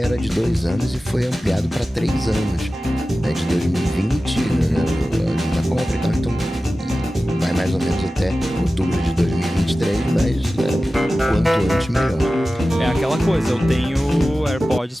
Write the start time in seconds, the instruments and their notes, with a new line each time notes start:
0.04 fingered electric bass C2, clean electric guitar D3, kick, closed hi-hat, shekere
0.18 clean electric guitar C3, shekere
0.29 kick, snare, closed hi-hat, shekere
0.44 fingered electric bass C2, clean electric guitar E3, closed hi-hat, shekere
0.55 kick, closed hi-hat, shekere
0.69 clean electric guitar C3, shekere
0.80 fingered electric bass C2, clean electric guitar D3, closed hi-hat, shekere
0.95 kick, closed hi-hat, shekere
1.05 fingered electric bass A#1, clean electric guitar G3, closed hi-hat, shekere
1.20 snare, shekere
1.31 clean electric guitar G3, muted fingered electric bass stroke, snare, closed hi-hat, shekere
1.45 fingered electric bass E2, clean electric guitar E3, kick, snare, closed hi-hat, shekere
1.56 closed hi-hat, shekere
1.71 clean electric guitar G3, snare, shekere
1.82 fingered electric bass C2, kick, closed hi-hat, shekere
1.96 clean electric guitar E3, closed hi-hat, shekere
2.07 fingered electric bass C2, clean electric guitar C3 A#3 C4 G4, muted clean electric guitar stroke, kick, closed hi-hat, shekere
2.21 clean electric guitar A#3 C4 G4, shekere
2.32 clean electric guitar D3 E3 A#3 C4 G4, kick, snare, closed hi-hat, shekere
2.46 fingered electric bass C2, closed hi-hat, shekere
2.58 clean electric guitar D3, snare, closed hi-hat, shekere
2.72 clean electric guitar A#3 C4 G4, shekere
2.83 fingered electric bass C2, clean electric guitar C3 E3 A#3 C4 G4, closed hi-hat, shekere
2.98 clean electric guitar D3, closed hi-hat, shekere
3.09 fingered electric bass A#1, reed electric piano E3 A3 D4 G4, closed hi-hat, shekere
3.23 clean electric guitar A#3 C4 G4, muted clean electric guitar stroke, shekere
3.35 clean electric guitar E3 A#3 C4 G4, muted fingered electric bass stroke, snare, closed hi-hat, shekere
3.49 fingered electric bass E2, clean electric guitar D3, snare, closed hi-hat, shekere
3.59 clean electric guitar C3, reed electric piano D4 G4, closed hi-hat, shekere
3.73 reed electric piano E3 A3 D4 G4, clean electric guitar A#3 C4 G4, snare, shekere
3.85 fingered electric bass C2, clean electric guitar E3 A#3 C4 G4, kick, closed hi-hat, shekere
4.00 shekere
4.10 fingered electric bass C2, clean electric guitar D3, kick, snare, closed hi-hat, shekere
4.25 clean electric guitar C3 A#3 C4 G4, shekere
4.36 reed electric piano E3 A3 D4 G4, clean electric guitar E3 A#3 C4 G4, kick, snare, closed hi-hat, shekere
4.50 fingered electric bass C2, clean electric guitar E3, closed hi-hat, shekere
4.61 reed electric piano D4 A4, kick, closed hi-hat, shekere
4.75 clean electric guitar C3 A#3 C4 G4, reed electric piano E3 A3 D4 G4, shekere
4.87 fingered electric bass C2, clean electric guitar D3 E3 A#3 C4 G4, snare, closed hi-hat, shekere
5.01 kick, closed hi-hat, shekere
5.11 fingered electric bass A#1, reed electric piano E3 A3 D4 E4, clean electric guitar E3, snare, closed hi-hat, shekere
5.27 clean electric guitar A#3 C4 G4, shekere
5.37 clean electric guitar E3 G3 A#3 C4 G4, muted fingered electric bass stroke, snare, closed hi-hat, shekere
5.52 fingered electric bass E2, clean electric guitar E3, kick, snare, closed hi-hat, shekere
5.63 reed electric piano E3 A3 D4 G4, closed hi-hat, shekere
5.77 clean electric guitar G3 A#3 C4 G4, snare, shekere
5.88 fingered electric bass C2, clean electric guitar E3 A#3 C4 G4, kick, closed hi-hat, shekere
6.02 clean electric guitar E3, reed electric piano E3 A3 D4 G4, closed hi-hat, shekere
6.13 fingered electric bass C2, clean electric guitar C3, kick, closed hi-hat, shekere
6.28 clean electric guitar A#3 C4, muted clean electric guitar stroke, shekere
6.39 clean electric guitar E3 A#3 C4 G4, kick, snare, closed hi-hat, shekere
6.53 fingered electric bass C2, snare, closed hi-hat, shekere
6.64 clean electric guitar D3, closed hi-hat, shekere
6.79 clean electric guitar A#3 C4, shekere
6.89 fingered electric bass C2, clean electric guitar C3 E3 A#3 C4 G4, closed hi-hat, shekere
7.04 clean electric guitar D3, closed hi-hat, shekere
7.14 fingered electric bass A#1, reed electric piano E3 A3 D4 G4, closed hi-hat, shekere
7.29 clean electric guitar E3 A#3 C4 G4, shekere
7.40 clean electric guitar E3 A#3 C4 G4, muted fingered electric bass stroke, snare, closed hi-hat, shekere
7.54 fingered electric bass E2, clean electric guitar D3, snare, closed hi-hat, shekere
7.66 clean electric guitar C3, reed electric piano D4 G4, closed hi-hat, shekere
7.80 reed electric piano E3 A3 D4 G4, clean electric guitar A#3 C4 G4, snare, shekere
7.90 fingered electric bass C2, clean electric guitar D3 E3 A#3 C4 G4, kick, closed hi-hat, shekere
8.05 muted fingered electric bass stroke, shekere
8.16 fingered electric bass C2, clean electric guitar D3, kick, closed hi-hat, shekere
8.30 clean electric guitar C3 A#3 C4 G4, shekere
8.41 clean electric guitar E3 A#3 C4 G4, reed electric piano E3 A3 D4 A#4, kick, snare, closed hi-hat, shekere
8.56 fingered electric bass C2, clean electric guitar E3, closed hi-hat, shekere
8.66 reed electric piano D4 G4, kick, closed hi-hat, shekere
8.81 clean electric guitar C3 A#3 C4 G4, reed electric piano E3 A3 D4 G4, shekere
8.92 fingered electric bass C2, clean electric guitar D3 E3 A#3 C4 G4, closed hi-hat, shekere
9.06 kick, closed hi-hat, shekere
9.17 fingered electric bass A#1, reed electric piano E3 A3 D4 G4, clean electric guitar E3, snare, closed hi-hat, shekere
9.31 clean electric guitar A#3 C4 G4, shekere
9.42 clean electric guitar E3 G3 A#3 C4 G4, muted fingered electric bass stroke, snare, closed hi-hat, shekere
9.56 fingered electric bass E2, clean electric guitar E3, kick, snare, closed hi-hat, shekere
9.67 reed electric piano E3 A3 D4 G4, closed hi-hat, shekere
9.82 clean electric guitar G3 C4 G4, snare, shekere
9.93 fingered electric bass C2, clean electric guitar E3 A#3 C4 G4, kick, snare, closed hi-hat, shekere
10.07 reed electric piano E3 A3 D4 G4, clean electric guitar E3, closed hi-hat, shekere
10.18 fingered electric bass C2, clean electric guitar C3, kick, closed hi-hat, shekere
10.32 closed hi-hat
10.43 clean electric guitar A#2, snare, closed hi-hat, shekere
10.57 fingered electric bass C3, reed electric piano E3 A3 D4 G4, snare, closed hi-hat, shekere
10.68 clean electric guitar D3, closed hi-hat, shekere
10.83 kick, snare
10.94 fingered electric bass G2, tenor saxophone A#2, clean electric guitar C3, kick, closed hi-hat, shekere
11.09 clean electric guitar D3, reed electric piano E3 A3 D4 G4, shekere
11.19 fingered electric bass C2, tenor saxophone C3, kick, closed hi-hat, shekere
11.34 clean electric guitar E3, kick, closed hi-hat
11.45 tenor saxophone E3, snare, closed hi-hat, shekere
11.59 fingered electric bass C2, clean electric guitar D3, reed electric piano E3 A3 D4 G4, snare, shekere
11.69 clean electric guitar C3, tenor saxophone E3, closed hi-hat, shekere
11.83 closed hi-hat
11.94 fingered electric bass C2, tenor saxophone C3, clean electric guitar D3, kick, closed hi-hat, shekere
12.08 reed electric piano E3 A3 D4 G4, closed hi-hat, shekere
12.20 tenor saxophone A#2, fingered electric bass C3, clean electric guitar D3, kick, closed hi-hat, shekere
12.34 clean electric guitar C3
12.45 closed hi-hat, shekere
12.59 fingered electric bass E2, reed electric piano E3 A3 D4 E4, clean electric guitar E3, snare, closed hi-hat, shekere
12.70 baritone saxophone A#3, closed hi-hat, shekere
12.83 clean electric guitar C3, kick, snare
12.95 fingered electric bass C3, clean electric guitar D3, baritone saxophone G3, kick, snare, open hi-hat, shekere
13.09 reed electric piano E3 A3 D4 G4, snare, closed hi-hat, shekere
13.20 fingered electric bass A2, clean electric guitar E3, baritone saxophone E3, kick, closed hi-hat, shekere
13.34 kick, closed hi-hat
13.45 clean electric guitar G3, snare, closed hi-hat, shekere
13.59 fingered electric bass C2, clean electric guitar E3, reed electric piano E3 A3 D4 G4, shekere
13.70 closed hi-hat, shekere
13.84 clean electric guitar G3, muted fingered electric bass stroke, closed hi-hat
13.95 fingered electric bass C2, kick, snare, open hi-hat, shekere
14.09 clean electric guitar E3, reed electric piano E3 A3 D4 G4, snare, closed hi-hat, shekere
14.20 fingered electric bass C2, clean electric guitar C3, kick, closed hi-hat, shekere
14.34 closed hi-hat
14.46 clean electric guitar D3, closed hi-hat, shekere
14.60 fingered electric bass C3, reed electric piano E3 A3 D4 A4, closed hi-hat, shekere
14.71 clean electric guitar D3, closed hi-hat, shekere